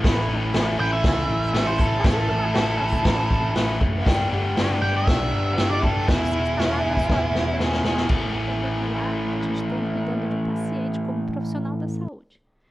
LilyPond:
<<
  \new Staff \with { instrumentName = "Lead electric guitar" } { \time 4/4 \key a \major \tempo 4 = 119 r4. g''16 e''4. c''16 a'8 | a'2. r4 | r4. g''16 e''4. d''16 a'8 | e'2. r4 |
r1 | r1 | }
  \new Staff \with { instrumentName = "Overdriven electric guitar" } { \time 4/4 \key a \major <a, e a cis' e'>8 <a cis' e'>8 <e a cis' e'>8 <a cis' e'>4. <a, e a cis' e'>8 <a cis' e'>8 | <a, e a cis' e'>8 <a cis' e'>8 <e a cis' e'>8 <a cis' e'>4. <a, e a cis' e'>8 <a cis' e'>8 | <g, d g b d' g'>8 <g b d' g'>8 <g b d' g'>8 <g b d' g'>4. <g, d g b d' g'>8 <g b d' g'>8 | <e, b, e b e' gis'>8 <e b e' gis'>8 <e b e' gis'>8 <e b e' gis'>4. <e, b, e b e' gis'>8 <e b e' gis'>8 |
<a, e a cis' e'>1~ | <a, e a cis' e'>1 | }
  \new Staff \with { instrumentName = "Picked electric bass" } { \clef bass \time 4/4 \key a \major a,,8 a,,8 a,,8 a,,8 cis,8 a,,8 a,,4 | a,,8 a,,8 a,,8 a,,8 a,,8 a,,8 a,,8 fis,,8 | g,,8 g,,8 g,,8 g,,8 b,,8 g,,8 g,,4 | e,,8 e,,8 e,,8 e,,8 e,,8 e,,8 e,,8 e,,8 |
a,,1~ | a,,1 | }
  \new DrumStaff \with { instrumentName = "Drums" } \drummode { \time 4/4 <hho bd sn>4 <hho sn>4 <hho bd sn>4 <hho sn>8 bd8 | <hho bd sn>4 <hho sn>8. bd16 <hho bd sn>8 bd8 <hho sn>8 bd8 | <hho bd sn>4 <hho sn>4 <hho bd sn>4 <hho sn>8 bd8 | <hho bd sn>4 <hho sn>8. bd16 <bd sn>8 sn8 sn16 sn16 sn16 sn16 |
<cymc bd>4 r4 r4 r4 | r4 r4 r4 r4 | }
>>